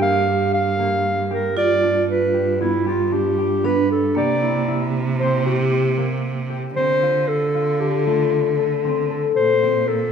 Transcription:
Already playing: cello G2, harp C4 D4 G4, vibraphone G4
0.01 harp A#3, clarinet F5
0.28 harp G4
0.54 clarinet F5
0.79 harp A#3
1.31 harp G4, clarinet A#4
1.57 cello G2, vibraphone F4, clarinet D5
1.83 harp D4
2.10 clarinet B4
2.34 harp G4
2.61 harp B3, clarinet E4
2.86 clarinet F4, harp G4
3.12 harp D4, clarinet G4
3.38 harp G4
3.64 harp B3, vibraphone D4, clarinet B4
3.91 clarinet A4
4.15 cello C3, vibraphone A#3, harp G4, clarinet D5
4.42 harp E4
4.68 harp E4
5.19 harp C4, clarinet C5
5.46 clarinet G4, harp G4
5.98 harp A#3
6.50 harp G4
6.76 cello D3, harp C4, clarinet C5
7.02 harp F4
7.28 clarinet A4
7.55 harp F4
7.81 clarinet G4, harp A4
8.06 harp A3, clarinet F4
8.58 harp A4
8.85 harp C4
9.10 harp A4
9.36 cello A#2, clarinet C5
9.63 harp C4
9.88 clarinet A4, harp A#4

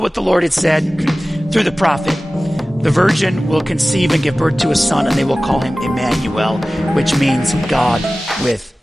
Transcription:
0.57 tine electric piano D#3 F3 G3 D4, ambient pad D#3, kick
0.89 ambient pad D5
1.08 kick, snare
1.33 ambient pad G5
1.51 ambient pad F5
1.58 kick
2.09 kick, snare
2.34 tine electric piano D#3 F3 G3 D#4
2.58 tine electric piano A#2 C3 D3 A3, ambient pad D4, kick
2.85 ambient pad A#5
2.91 ambient pad C5
3.10 kick, snare
3.25 kick
3.60 kick
4.10 kick, snare
4.35 tine electric piano A#2 C3 D3 A#3
4.60 tine electric piano G#3 A#3 C4 G4, string machine G#3 C4 A#4 G5, ambient pad G#3, fm electric piano F5, kick, riser
4.75 high conga
5.01 fm electric piano F5
5.11 kick, snare, high conga
5.36 fm electric piano G#5
5.41 ambient pad G5
5.52 high conga
5.62 kick
5.77 fm electric piano C6
5.87 fm electric piano C6, high conga
6.12 kick, snare, low conga
6.27 high conga
6.37 tine electric piano E3 F#3 G#3 E4, ambient pad E3, string machine E3 D#5 F#5
6.51 ambient pad D#5
6.62 tine electric piano E3 F#3 G#3 D#4, kick
6.78 high conga
6.88 fm electric piano G#5
7.12 ambient pad F#5, kick, snare, high conga
7.16 ambient pad G#5
7.28 fm electric piano G#5, kick
7.53 high conga, low conga
7.63 kick
7.79 fm electric piano F#5
7.88 high conga
8.04 fm electric piano E5
8.29 clap

